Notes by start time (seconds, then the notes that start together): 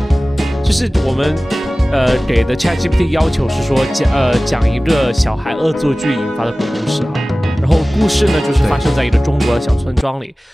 Already playing: F3 G#3 C#4 F4 D#5
0.10 C#2 G#3 C#4 F4 G#4 C#5, kick, closed hi-hat
0.38 C#4 F4 G#4, snare, closed hi-hat, tambourine
0.52 G#3 C#4 F4 G#4 C#5
0.67 F1, kick, closed hi-hat
0.94 F#1 F#3 A#3 C#4 F#4 A#4 C#5, kick, snare, closed hi-hat, tambourine
1.09 closed hi-hat
1.22 F1 A#3 C#4 F#4 A#4 D#5, closed hi-hat
1.37 closed hi-hat
1.50 C#4 F#4 A#4, snare, closed hi-hat, tambourine
1.65 A#3 C#4 F#4 A#4 C#5, muted fingered electric bass stroke
1.79 F#1, kick, closed hi-hat
2.07 G#1 A#3 C#4 F#4 A#4 C#5, snare, closed hi-hat, tambourine
2.36 F#1 A#3 C#4 F#4 A#4 C#5, kick, closed hi-hat
2.63 F1 C#4 F#4 A#4, snare, closed hi-hat, tambourine
2.77 A#3 C#4 F#4 A#4 C#5
2.92 E1 C#4 F#4 A#4, kick, closed hi-hat
3.20 F1 F3 G#3 C#4 F4 G#4 C#5, kick, snare, closed hi-hat, tambourine
3.48 G#3 C#4 F4 G#4 D#5 G#5, closed hi-hat
3.62 G#1, closed hi-hat
3.75 C#4 F4 G#4 A#4 A#5, snare, closed hi-hat, tambourine
3.89 G#3 C#4 F4 G#4 D#5
4.05 F#1 G#4 G#5, kick, snare, closed hi-hat
4.19 F1
4.31 G#1 G#3 C#4 F4 G#4 C#5, snare, closed hi-hat, tambourine
4.60 A#1 G#3 C#4 F4 G#4 C#5, kick, closed hi-hat
4.89 C#4 F4 G#4, snare, closed hi-hat, tambourine
5.03 G#3 C#4 F4 G#4 C#5
5.18 G1, kick, closed hi-hat
5.45 D#3 G#3 B3 D#4 G#4 B4
5.73 G#3 B3 D#4 G#4 B4
6.02 B3 D#4 G#4
6.16 G#3 B3 D#4 G#4 B4
6.58 G#3 B3 D#4 G#4 C#5, snare
6.73 snare
6.87 G#3 B3 D#4 G#4 C#5, high tom
7.01 high tom
7.15 B3 D#4 G#4, mid tom
7.29 G#3 B3 D#4 G#4 B4, mid tom
7.43 B3 D#4 G#4, floor tom
7.58 floor tom
7.71 C#2 F3 G#3 C#4 F4 G#4 C#5, kick, snare, crash, tambourine
7.99 G#3 C#4 F4 G#4 C#5 G#5, closed hi-hat
8.14 C#2
8.27 C#4 F4 G#4 A#4 A#5, snare, closed hi-hat, tambourine
8.43 G#3 C#4 F4 G#4 C#5
8.56 B1 G#4 G#5, kick, snare, closed hi-hat
8.70 A#1
8.84 B1 G#3 C#4 F4 G#4 B4, snare, closed hi-hat, tambourine
9.13 C#2 G#3 C#4 F4 G#4 C#5, kick, closed hi-hat
9.40 C#4 F4 G#4, snare, closed hi-hat, tambourine
9.54 G#3 C#4 F4 G#4 C#5
9.69 F1, kick, closed hi-hat
9.96 F#1 F#3 A#3 C#4 F#4 A#4 C#5, kick, snare, closed hi-hat, tambourine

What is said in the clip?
就是我们 呃给的 ChatGPT 要求是说讲呃讲一个小孩恶作剧引发的鬼故事哈。然后故事呢，就是发生在一个中国的小村庄里。